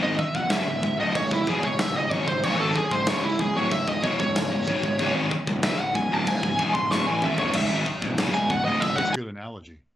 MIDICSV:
0, 0, Header, 1, 7, 480
1, 0, Start_track
1, 0, Key_signature, 4, "minor"
1, 0, Tempo, 639659
1, 1829, Time_signature, 4, 2, 24, 8
1, 6870, End_track
2, 0, Start_track
2, 0, Title_t, "Lead electric guitar"
2, 0, Program_c, 0, 29
2, 23, Note_on_c, 0, 75, 79
2, 141, Note_off_c, 0, 75, 0
2, 143, Note_on_c, 0, 76, 106
2, 275, Note_off_c, 0, 76, 0
2, 275, Note_on_c, 0, 78, 112
2, 379, Note_on_c, 0, 76, 97
2, 388, Note_off_c, 0, 78, 0
2, 718, Note_off_c, 0, 76, 0
2, 750, Note_on_c, 0, 75, 92
2, 866, Note_off_c, 0, 75, 0
2, 870, Note_on_c, 0, 73, 100
2, 985, Note_off_c, 0, 73, 0
2, 998, Note_on_c, 0, 64, 62
2, 1110, Note_off_c, 0, 64, 0
2, 1118, Note_on_c, 0, 68, 99
2, 1230, Note_off_c, 0, 68, 0
2, 1235, Note_on_c, 0, 73, 81
2, 1353, Note_off_c, 0, 73, 0
2, 1353, Note_on_c, 0, 76, 104
2, 1467, Note_off_c, 0, 76, 0
2, 1475, Note_on_c, 0, 75, 87
2, 1590, Note_off_c, 0, 75, 0
2, 1590, Note_on_c, 0, 73, 95
2, 1706, Note_off_c, 0, 73, 0
2, 1710, Note_on_c, 0, 72, 79
2, 1828, Note_off_c, 0, 72, 0
2, 1828, Note_on_c, 0, 73, 101
2, 1945, Note_off_c, 0, 73, 0
2, 1950, Note_on_c, 0, 69, 87
2, 2066, Note_off_c, 0, 69, 0
2, 2081, Note_on_c, 0, 68, 95
2, 2187, Note_on_c, 0, 72, 90
2, 2192, Note_off_c, 0, 68, 0
2, 2304, Note_off_c, 0, 72, 0
2, 2315, Note_on_c, 0, 73, 100
2, 2429, Note_off_c, 0, 73, 0
2, 2429, Note_on_c, 0, 64, 68
2, 2545, Note_off_c, 0, 64, 0
2, 2550, Note_on_c, 0, 68, 80
2, 2666, Note_off_c, 0, 68, 0
2, 2675, Note_on_c, 0, 73, 99
2, 2788, Note_off_c, 0, 73, 0
2, 2792, Note_on_c, 0, 76, 109
2, 2911, Note_off_c, 0, 76, 0
2, 2911, Note_on_c, 0, 75, 93
2, 3027, Note_off_c, 0, 75, 0
2, 3027, Note_on_c, 0, 73, 87
2, 3144, Note_off_c, 0, 73, 0
2, 3155, Note_on_c, 0, 73, 91
2, 3842, Note_off_c, 0, 73, 0
2, 4234, Note_on_c, 0, 76, 82
2, 4355, Note_off_c, 0, 76, 0
2, 4355, Note_on_c, 0, 78, 86
2, 4466, Note_on_c, 0, 80, 97
2, 4468, Note_off_c, 0, 78, 0
2, 4602, Note_off_c, 0, 80, 0
2, 4602, Note_on_c, 0, 81, 107
2, 4712, Note_off_c, 0, 81, 0
2, 4715, Note_on_c, 0, 80, 94
2, 5047, Note_off_c, 0, 80, 0
2, 5057, Note_on_c, 0, 84, 85
2, 5184, Note_off_c, 0, 84, 0
2, 5184, Note_on_c, 0, 85, 97
2, 5302, Note_off_c, 0, 85, 0
2, 5302, Note_on_c, 0, 80, 89
2, 5421, Note_off_c, 0, 80, 0
2, 5431, Note_on_c, 0, 76, 79
2, 5543, Note_off_c, 0, 76, 0
2, 5546, Note_on_c, 0, 73, 62
2, 5663, Note_off_c, 0, 73, 0
2, 5675, Note_on_c, 0, 76, 89
2, 5817, Note_off_c, 0, 76, 0
2, 6260, Note_on_c, 0, 80, 102
2, 6380, Note_off_c, 0, 80, 0
2, 6382, Note_on_c, 0, 78, 98
2, 6487, Note_off_c, 0, 78, 0
2, 6490, Note_on_c, 0, 75, 82
2, 6605, Note_off_c, 0, 75, 0
2, 6605, Note_on_c, 0, 76, 97
2, 6723, Note_off_c, 0, 76, 0
2, 6723, Note_on_c, 0, 78, 100
2, 6851, Note_off_c, 0, 78, 0
2, 6870, End_track
3, 0, Start_track
3, 0, Title_t, "Distorted electric guitar"
3, 0, Program_c, 1, 30
3, 25, Note_on_c, 1, 44, 96
3, 33, Note_on_c, 1, 51, 117
3, 139, Note_off_c, 1, 44, 0
3, 143, Note_off_c, 1, 51, 0
3, 268, Note_on_c, 1, 37, 67
3, 271, Note_on_c, 1, 44, 81
3, 380, Note_off_c, 1, 37, 0
3, 383, Note_on_c, 1, 42, 89
3, 387, Note_off_c, 1, 44, 0
3, 390, Note_on_c, 1, 49, 119
3, 498, Note_off_c, 1, 42, 0
3, 501, Note_off_c, 1, 49, 0
3, 501, Note_on_c, 1, 37, 70
3, 507, Note_on_c, 1, 44, 76
3, 610, Note_off_c, 1, 44, 0
3, 613, Note_off_c, 1, 37, 0
3, 619, Note_on_c, 1, 44, 76
3, 622, Note_on_c, 1, 37, 64
3, 730, Note_off_c, 1, 37, 0
3, 733, Note_on_c, 1, 38, 92
3, 741, Note_off_c, 1, 44, 0
3, 744, Note_on_c, 1, 45, 105
3, 853, Note_off_c, 1, 38, 0
3, 858, Note_on_c, 1, 37, 66
3, 859, Note_off_c, 1, 45, 0
3, 863, Note_on_c, 1, 44, 87
3, 977, Note_off_c, 1, 37, 0
3, 980, Note_off_c, 1, 44, 0
3, 986, Note_on_c, 1, 37, 78
3, 989, Note_on_c, 1, 44, 82
3, 1098, Note_off_c, 1, 37, 0
3, 1100, Note_off_c, 1, 44, 0
3, 1101, Note_on_c, 1, 40, 94
3, 1103, Note_on_c, 1, 47, 97
3, 1217, Note_off_c, 1, 40, 0
3, 1218, Note_off_c, 1, 47, 0
3, 1225, Note_on_c, 1, 37, 63
3, 1228, Note_on_c, 1, 44, 76
3, 1345, Note_off_c, 1, 37, 0
3, 1345, Note_off_c, 1, 44, 0
3, 1354, Note_on_c, 1, 37, 70
3, 1354, Note_on_c, 1, 44, 90
3, 1450, Note_off_c, 1, 37, 0
3, 1456, Note_off_c, 1, 44, 0
3, 1459, Note_on_c, 1, 37, 71
3, 1465, Note_on_c, 1, 44, 82
3, 1580, Note_off_c, 1, 44, 0
3, 1584, Note_off_c, 1, 37, 0
3, 1589, Note_on_c, 1, 44, 85
3, 1596, Note_on_c, 1, 51, 105
3, 1698, Note_off_c, 1, 44, 0
3, 1702, Note_on_c, 1, 37, 70
3, 1704, Note_off_c, 1, 51, 0
3, 1707, Note_on_c, 1, 44, 84
3, 1813, Note_off_c, 1, 37, 0
3, 1819, Note_off_c, 1, 44, 0
3, 1822, Note_on_c, 1, 37, 98
3, 1828, Note_on_c, 1, 44, 114
3, 1933, Note_off_c, 1, 44, 0
3, 1938, Note_off_c, 1, 37, 0
3, 1942, Note_on_c, 1, 44, 95
3, 1951, Note_on_c, 1, 51, 116
3, 2058, Note_off_c, 1, 44, 0
3, 2063, Note_off_c, 1, 51, 0
3, 2193, Note_on_c, 1, 37, 82
3, 2193, Note_on_c, 1, 44, 85
3, 2311, Note_off_c, 1, 37, 0
3, 2311, Note_off_c, 1, 44, 0
3, 2316, Note_on_c, 1, 42, 89
3, 2324, Note_on_c, 1, 49, 101
3, 2425, Note_off_c, 1, 42, 0
3, 2429, Note_off_c, 1, 49, 0
3, 2439, Note_on_c, 1, 37, 76
3, 2441, Note_on_c, 1, 44, 76
3, 2542, Note_off_c, 1, 37, 0
3, 2545, Note_off_c, 1, 44, 0
3, 2551, Note_on_c, 1, 37, 64
3, 2554, Note_on_c, 1, 44, 70
3, 2662, Note_off_c, 1, 37, 0
3, 2665, Note_on_c, 1, 38, 85
3, 2669, Note_off_c, 1, 44, 0
3, 2672, Note_on_c, 1, 45, 113
3, 2780, Note_off_c, 1, 38, 0
3, 2783, Note_off_c, 1, 45, 0
3, 2792, Note_on_c, 1, 37, 72
3, 2796, Note_on_c, 1, 44, 80
3, 2909, Note_off_c, 1, 37, 0
3, 2910, Note_off_c, 1, 44, 0
3, 2918, Note_on_c, 1, 37, 69
3, 2919, Note_on_c, 1, 44, 84
3, 3022, Note_off_c, 1, 37, 0
3, 3025, Note_on_c, 1, 40, 91
3, 3028, Note_off_c, 1, 44, 0
3, 3031, Note_on_c, 1, 47, 95
3, 3140, Note_off_c, 1, 40, 0
3, 3143, Note_off_c, 1, 47, 0
3, 3160, Note_on_c, 1, 37, 73
3, 3164, Note_on_c, 1, 44, 79
3, 3265, Note_off_c, 1, 37, 0
3, 3269, Note_off_c, 1, 44, 0
3, 3274, Note_on_c, 1, 37, 74
3, 3278, Note_on_c, 1, 44, 78
3, 3380, Note_off_c, 1, 37, 0
3, 3385, Note_off_c, 1, 44, 0
3, 3389, Note_on_c, 1, 37, 75
3, 3394, Note_on_c, 1, 44, 87
3, 3504, Note_off_c, 1, 44, 0
3, 3509, Note_off_c, 1, 37, 0
3, 3513, Note_on_c, 1, 44, 96
3, 3515, Note_on_c, 1, 51, 92
3, 3624, Note_off_c, 1, 44, 0
3, 3625, Note_off_c, 1, 51, 0
3, 3638, Note_on_c, 1, 37, 70
3, 3642, Note_on_c, 1, 44, 71
3, 3744, Note_off_c, 1, 37, 0
3, 3750, Note_off_c, 1, 44, 0
3, 3753, Note_on_c, 1, 37, 104
3, 3759, Note_on_c, 1, 44, 99
3, 3859, Note_off_c, 1, 44, 0
3, 3864, Note_off_c, 1, 37, 0
3, 3868, Note_on_c, 1, 44, 108
3, 3873, Note_on_c, 1, 51, 114
3, 3981, Note_off_c, 1, 44, 0
3, 3984, Note_off_c, 1, 51, 0
3, 4102, Note_on_c, 1, 37, 70
3, 4103, Note_on_c, 1, 44, 84
3, 4216, Note_off_c, 1, 37, 0
3, 4219, Note_on_c, 1, 42, 98
3, 4226, Note_off_c, 1, 44, 0
3, 4230, Note_on_c, 1, 49, 105
3, 4337, Note_off_c, 1, 42, 0
3, 4342, Note_off_c, 1, 49, 0
3, 4348, Note_on_c, 1, 37, 72
3, 4351, Note_on_c, 1, 44, 74
3, 4454, Note_off_c, 1, 37, 0
3, 4457, Note_off_c, 1, 44, 0
3, 4463, Note_on_c, 1, 37, 63
3, 4466, Note_on_c, 1, 44, 74
3, 4583, Note_off_c, 1, 37, 0
3, 4586, Note_on_c, 1, 38, 92
3, 4587, Note_off_c, 1, 44, 0
3, 4594, Note_on_c, 1, 45, 112
3, 4699, Note_off_c, 1, 38, 0
3, 4702, Note_off_c, 1, 45, 0
3, 4702, Note_on_c, 1, 37, 64
3, 4705, Note_on_c, 1, 44, 75
3, 4814, Note_off_c, 1, 37, 0
3, 4819, Note_off_c, 1, 44, 0
3, 4823, Note_on_c, 1, 37, 66
3, 4828, Note_on_c, 1, 44, 82
3, 4934, Note_off_c, 1, 37, 0
3, 4937, Note_on_c, 1, 40, 85
3, 4943, Note_off_c, 1, 44, 0
3, 4946, Note_on_c, 1, 47, 99
3, 5056, Note_off_c, 1, 40, 0
3, 5060, Note_off_c, 1, 47, 0
3, 5060, Note_on_c, 1, 37, 65
3, 5068, Note_on_c, 1, 44, 81
3, 5184, Note_off_c, 1, 37, 0
3, 5188, Note_off_c, 1, 44, 0
3, 5188, Note_on_c, 1, 38, 101
3, 5192, Note_on_c, 1, 45, 101
3, 5298, Note_off_c, 1, 45, 0
3, 5301, Note_off_c, 1, 38, 0
3, 5307, Note_on_c, 1, 45, 101
3, 5316, Note_on_c, 1, 52, 101
3, 5420, Note_off_c, 1, 45, 0
3, 5425, Note_off_c, 1, 52, 0
3, 5430, Note_on_c, 1, 44, 89
3, 5436, Note_on_c, 1, 51, 92
3, 5542, Note_off_c, 1, 44, 0
3, 5545, Note_off_c, 1, 51, 0
3, 5557, Note_on_c, 1, 43, 91
3, 5563, Note_on_c, 1, 50, 98
3, 5665, Note_off_c, 1, 43, 0
3, 5668, Note_off_c, 1, 50, 0
3, 5672, Note_on_c, 1, 37, 96
3, 5679, Note_on_c, 1, 44, 112
3, 5783, Note_off_c, 1, 37, 0
3, 5783, Note_off_c, 1, 44, 0
3, 5792, Note_on_c, 1, 44, 94
3, 5800, Note_on_c, 1, 51, 108
3, 5903, Note_off_c, 1, 44, 0
3, 5907, Note_off_c, 1, 51, 0
3, 6035, Note_on_c, 1, 37, 62
3, 6036, Note_on_c, 1, 44, 73
3, 6151, Note_off_c, 1, 37, 0
3, 6152, Note_off_c, 1, 44, 0
3, 6156, Note_on_c, 1, 42, 96
3, 6161, Note_on_c, 1, 49, 102
3, 6265, Note_off_c, 1, 42, 0
3, 6267, Note_off_c, 1, 49, 0
3, 6284, Note_on_c, 1, 37, 64
3, 6286, Note_on_c, 1, 44, 75
3, 6381, Note_off_c, 1, 37, 0
3, 6389, Note_off_c, 1, 44, 0
3, 6390, Note_on_c, 1, 37, 63
3, 6398, Note_on_c, 1, 44, 69
3, 6498, Note_off_c, 1, 37, 0
3, 6501, Note_on_c, 1, 38, 95
3, 6505, Note_off_c, 1, 44, 0
3, 6508, Note_on_c, 1, 45, 101
3, 6617, Note_off_c, 1, 38, 0
3, 6620, Note_off_c, 1, 45, 0
3, 6629, Note_on_c, 1, 37, 70
3, 6629, Note_on_c, 1, 44, 77
3, 6738, Note_off_c, 1, 37, 0
3, 6741, Note_off_c, 1, 44, 0
3, 6747, Note_on_c, 1, 37, 71
3, 6750, Note_on_c, 1, 44, 73
3, 6867, Note_off_c, 1, 37, 0
3, 6868, Note_off_c, 1, 44, 0
3, 6870, End_track
4, 0, Start_track
4, 0, Title_t, "Picked electric bass"
4, 0, Program_c, 2, 34
4, 11, Note_on_c, 2, 32, 98
4, 130, Note_off_c, 2, 32, 0
4, 258, Note_on_c, 2, 25, 77
4, 367, Note_off_c, 2, 25, 0
4, 372, Note_on_c, 2, 30, 82
4, 486, Note_off_c, 2, 30, 0
4, 490, Note_on_c, 2, 25, 79
4, 610, Note_off_c, 2, 25, 0
4, 621, Note_on_c, 2, 25, 87
4, 729, Note_off_c, 2, 25, 0
4, 733, Note_on_c, 2, 26, 104
4, 852, Note_off_c, 2, 26, 0
4, 864, Note_on_c, 2, 25, 92
4, 977, Note_off_c, 2, 25, 0
4, 984, Note_on_c, 2, 25, 89
4, 1097, Note_off_c, 2, 25, 0
4, 1104, Note_on_c, 2, 28, 104
4, 1217, Note_off_c, 2, 28, 0
4, 1224, Note_on_c, 2, 25, 75
4, 1317, Note_off_c, 2, 25, 0
4, 1321, Note_on_c, 2, 25, 96
4, 1438, Note_off_c, 2, 25, 0
4, 1442, Note_on_c, 2, 25, 88
4, 1566, Note_off_c, 2, 25, 0
4, 1584, Note_on_c, 2, 32, 98
4, 1698, Note_off_c, 2, 32, 0
4, 1707, Note_on_c, 2, 25, 88
4, 1817, Note_off_c, 2, 25, 0
4, 1822, Note_on_c, 2, 25, 106
4, 1928, Note_off_c, 2, 25, 0
4, 1933, Note_on_c, 2, 32, 89
4, 2052, Note_off_c, 2, 32, 0
4, 2184, Note_on_c, 2, 25, 81
4, 2286, Note_off_c, 2, 25, 0
4, 2291, Note_on_c, 2, 30, 85
4, 2396, Note_off_c, 2, 30, 0
4, 2400, Note_on_c, 2, 25, 92
4, 2525, Note_off_c, 2, 25, 0
4, 2541, Note_on_c, 2, 25, 84
4, 2638, Note_off_c, 2, 25, 0
4, 2642, Note_on_c, 2, 26, 97
4, 2766, Note_off_c, 2, 26, 0
4, 2785, Note_on_c, 2, 25, 92
4, 2898, Note_off_c, 2, 25, 0
4, 2905, Note_on_c, 2, 25, 92
4, 3018, Note_off_c, 2, 25, 0
4, 3027, Note_on_c, 2, 28, 97
4, 3140, Note_off_c, 2, 28, 0
4, 3145, Note_on_c, 2, 25, 86
4, 3252, Note_off_c, 2, 25, 0
4, 3256, Note_on_c, 2, 25, 95
4, 3371, Note_off_c, 2, 25, 0
4, 3376, Note_on_c, 2, 25, 89
4, 3493, Note_off_c, 2, 25, 0
4, 3507, Note_on_c, 2, 32, 102
4, 3620, Note_off_c, 2, 32, 0
4, 3626, Note_on_c, 2, 25, 84
4, 3739, Note_off_c, 2, 25, 0
4, 3748, Note_on_c, 2, 25, 104
4, 3855, Note_off_c, 2, 25, 0
4, 3860, Note_on_c, 2, 32, 94
4, 3976, Note_off_c, 2, 32, 0
4, 4106, Note_on_c, 2, 25, 79
4, 4214, Note_off_c, 2, 25, 0
4, 4219, Note_on_c, 2, 30, 90
4, 4325, Note_off_c, 2, 30, 0
4, 4329, Note_on_c, 2, 25, 84
4, 4450, Note_off_c, 2, 25, 0
4, 4466, Note_on_c, 2, 25, 88
4, 4570, Note_off_c, 2, 25, 0
4, 4574, Note_on_c, 2, 26, 93
4, 4692, Note_off_c, 2, 26, 0
4, 4706, Note_on_c, 2, 25, 82
4, 4819, Note_off_c, 2, 25, 0
4, 4825, Note_on_c, 2, 25, 79
4, 4938, Note_off_c, 2, 25, 0
4, 4945, Note_on_c, 2, 28, 103
4, 5054, Note_off_c, 2, 28, 0
4, 5058, Note_on_c, 2, 25, 82
4, 5172, Note_off_c, 2, 25, 0
4, 5177, Note_on_c, 2, 26, 92
4, 5294, Note_off_c, 2, 26, 0
4, 5314, Note_on_c, 2, 33, 96
4, 5423, Note_off_c, 2, 33, 0
4, 5427, Note_on_c, 2, 32, 99
4, 5534, Note_off_c, 2, 32, 0
4, 5538, Note_on_c, 2, 31, 89
4, 5652, Note_off_c, 2, 31, 0
4, 5656, Note_on_c, 2, 25, 99
4, 5773, Note_off_c, 2, 25, 0
4, 5780, Note_on_c, 2, 32, 103
4, 5892, Note_off_c, 2, 32, 0
4, 6016, Note_on_c, 2, 25, 77
4, 6130, Note_off_c, 2, 25, 0
4, 6134, Note_on_c, 2, 30, 93
4, 6240, Note_off_c, 2, 30, 0
4, 6244, Note_on_c, 2, 25, 86
4, 6366, Note_off_c, 2, 25, 0
4, 6375, Note_on_c, 2, 25, 88
4, 6486, Note_off_c, 2, 25, 0
4, 6490, Note_on_c, 2, 26, 99
4, 6609, Note_off_c, 2, 26, 0
4, 6619, Note_on_c, 2, 25, 81
4, 6734, Note_off_c, 2, 25, 0
4, 6738, Note_on_c, 2, 25, 83
4, 6853, Note_off_c, 2, 25, 0
4, 6870, End_track
5, 0, Start_track
5, 0, Title_t, "Muted distorted electric guitar strokes"
5, 149, Note_on_c, 9, 29, 55
5, 224, Note_off_c, 9, 29, 0
5, 2072, Note_on_c, 9, 29, 58
5, 2147, Note_off_c, 9, 29, 0
5, 3985, Note_on_c, 9, 29, 55
5, 4060, Note_off_c, 9, 29, 0
5, 5919, Note_on_c, 9, 29, 55
5, 5994, Note_off_c, 9, 29, 0
5, 6870, End_track
6, 0, Start_track
6, 0, Title_t, "Muted picked electric bass strokes"
6, 140, Note_on_c, 9, 29, 41
6, 215, Note_off_c, 9, 29, 0
6, 2066, Note_on_c, 9, 29, 45
6, 2141, Note_off_c, 9, 29, 0
6, 3984, Note_on_c, 9, 29, 42
6, 4059, Note_off_c, 9, 29, 0
6, 5897, Note_on_c, 9, 29, 41
6, 5972, Note_off_c, 9, 29, 0
6, 6870, End_track
7, 0, Start_track
7, 0, Title_t, "Drums"
7, 141, Note_on_c, 9, 36, 96
7, 216, Note_off_c, 9, 36, 0
7, 261, Note_on_c, 9, 36, 95
7, 336, Note_off_c, 9, 36, 0
7, 373, Note_on_c, 9, 52, 60
7, 377, Note_on_c, 9, 38, 116
7, 448, Note_off_c, 9, 52, 0
7, 452, Note_off_c, 9, 38, 0
7, 624, Note_on_c, 9, 36, 107
7, 699, Note_off_c, 9, 36, 0
7, 865, Note_on_c, 9, 36, 107
7, 866, Note_on_c, 9, 52, 61
7, 940, Note_off_c, 9, 36, 0
7, 941, Note_off_c, 9, 52, 0
7, 986, Note_on_c, 9, 36, 97
7, 1061, Note_off_c, 9, 36, 0
7, 1105, Note_on_c, 9, 36, 89
7, 1180, Note_off_c, 9, 36, 0
7, 1225, Note_on_c, 9, 36, 84
7, 1300, Note_off_c, 9, 36, 0
7, 1341, Note_on_c, 9, 52, 68
7, 1345, Note_on_c, 9, 38, 118
7, 1416, Note_off_c, 9, 52, 0
7, 1420, Note_off_c, 9, 38, 0
7, 1586, Note_on_c, 9, 36, 99
7, 1661, Note_off_c, 9, 36, 0
7, 1708, Note_on_c, 9, 36, 93
7, 1783, Note_off_c, 9, 36, 0
7, 1828, Note_on_c, 9, 36, 92
7, 1830, Note_on_c, 9, 52, 67
7, 1903, Note_off_c, 9, 36, 0
7, 1905, Note_off_c, 9, 52, 0
7, 2068, Note_on_c, 9, 36, 82
7, 2143, Note_off_c, 9, 36, 0
7, 2187, Note_on_c, 9, 36, 96
7, 2262, Note_off_c, 9, 36, 0
7, 2300, Note_on_c, 9, 52, 64
7, 2303, Note_on_c, 9, 38, 119
7, 2375, Note_off_c, 9, 52, 0
7, 2378, Note_off_c, 9, 38, 0
7, 2546, Note_on_c, 9, 36, 99
7, 2621, Note_off_c, 9, 36, 0
7, 2787, Note_on_c, 9, 52, 65
7, 2788, Note_on_c, 9, 36, 100
7, 2862, Note_off_c, 9, 52, 0
7, 2863, Note_off_c, 9, 36, 0
7, 2908, Note_on_c, 9, 36, 90
7, 2983, Note_off_c, 9, 36, 0
7, 3029, Note_on_c, 9, 36, 84
7, 3104, Note_off_c, 9, 36, 0
7, 3150, Note_on_c, 9, 36, 84
7, 3225, Note_off_c, 9, 36, 0
7, 3269, Note_on_c, 9, 52, 72
7, 3272, Note_on_c, 9, 38, 119
7, 3344, Note_off_c, 9, 52, 0
7, 3348, Note_off_c, 9, 38, 0
7, 3509, Note_on_c, 9, 36, 93
7, 3584, Note_off_c, 9, 36, 0
7, 3628, Note_on_c, 9, 36, 90
7, 3703, Note_off_c, 9, 36, 0
7, 3743, Note_on_c, 9, 52, 67
7, 3747, Note_on_c, 9, 36, 92
7, 3818, Note_off_c, 9, 52, 0
7, 3822, Note_off_c, 9, 36, 0
7, 3987, Note_on_c, 9, 36, 91
7, 4063, Note_off_c, 9, 36, 0
7, 4108, Note_on_c, 9, 36, 87
7, 4183, Note_off_c, 9, 36, 0
7, 4222, Note_on_c, 9, 52, 68
7, 4226, Note_on_c, 9, 38, 123
7, 4297, Note_off_c, 9, 52, 0
7, 4301, Note_off_c, 9, 38, 0
7, 4467, Note_on_c, 9, 36, 105
7, 4542, Note_off_c, 9, 36, 0
7, 4706, Note_on_c, 9, 36, 112
7, 4707, Note_on_c, 9, 52, 62
7, 4781, Note_off_c, 9, 36, 0
7, 4782, Note_off_c, 9, 52, 0
7, 4827, Note_on_c, 9, 36, 87
7, 4902, Note_off_c, 9, 36, 0
7, 4946, Note_on_c, 9, 36, 94
7, 5021, Note_off_c, 9, 36, 0
7, 5064, Note_on_c, 9, 36, 74
7, 5139, Note_off_c, 9, 36, 0
7, 5187, Note_on_c, 9, 38, 73
7, 5262, Note_off_c, 9, 38, 0
7, 5418, Note_on_c, 9, 45, 100
7, 5493, Note_off_c, 9, 45, 0
7, 5538, Note_on_c, 9, 43, 99
7, 5613, Note_off_c, 9, 43, 0
7, 5653, Note_on_c, 9, 49, 105
7, 5653, Note_on_c, 9, 52, 64
7, 5660, Note_on_c, 9, 36, 113
7, 5728, Note_off_c, 9, 49, 0
7, 5728, Note_off_c, 9, 52, 0
7, 5735, Note_off_c, 9, 36, 0
7, 5900, Note_on_c, 9, 36, 84
7, 5975, Note_off_c, 9, 36, 0
7, 6020, Note_on_c, 9, 36, 91
7, 6095, Note_off_c, 9, 36, 0
7, 6137, Note_on_c, 9, 52, 67
7, 6141, Note_on_c, 9, 38, 108
7, 6212, Note_off_c, 9, 52, 0
7, 6216, Note_off_c, 9, 38, 0
7, 6379, Note_on_c, 9, 36, 96
7, 6454, Note_off_c, 9, 36, 0
7, 6618, Note_on_c, 9, 52, 66
7, 6619, Note_on_c, 9, 36, 110
7, 6693, Note_off_c, 9, 52, 0
7, 6694, Note_off_c, 9, 36, 0
7, 6741, Note_on_c, 9, 36, 84
7, 6816, Note_off_c, 9, 36, 0
7, 6870, End_track
0, 0, End_of_file